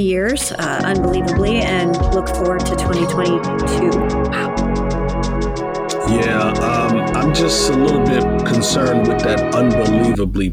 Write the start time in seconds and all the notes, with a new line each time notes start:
0.28 E3 A#3 F#4 C#5, shaker
0.47 shaker
0.62 shaker
0.79 F#1, shaker
0.95 shaker
1.13 shaker
1.28 shaker
1.46 shaker
1.61 shaker
1.79 shaker
1.94 shaker
2.12 shaker
2.27 shaker
2.45 shaker
2.59 F#1, shaker
2.78 shaker
2.91 G#4, shaker
3.11 shaker
3.26 shaker
3.43 F#1, shaker
3.59 shaker
3.77 shaker
3.92 shaker
4.10 shaker
4.25 shaker
4.43 shaker
4.57 F#1, shaker
4.76 shaker
4.91 shaker
5.09 shaker
5.24 shaker
5.42 shaker
5.56 G#3 F#4 C#5, shaker
5.75 shaker
5.90 shaker
6.07 E1, shaker
6.22 shaker
6.41 shaker
6.55 shaker
6.74 shaker
6.89 shaker
7.07 shaker
7.21 shaker
7.40 shaker
7.54 shaker
7.73 shaker
7.87 E1, shaker
8.06 shaker
8.19 D#5, shaker
8.39 shaker
8.54 shaker
8.71 E1, shaker
8.86 shaker
9.05 shaker
9.19 shaker
9.37 shaker
9.52 shaker
9.70 shaker
9.84 E1, shaker
10.04 shaker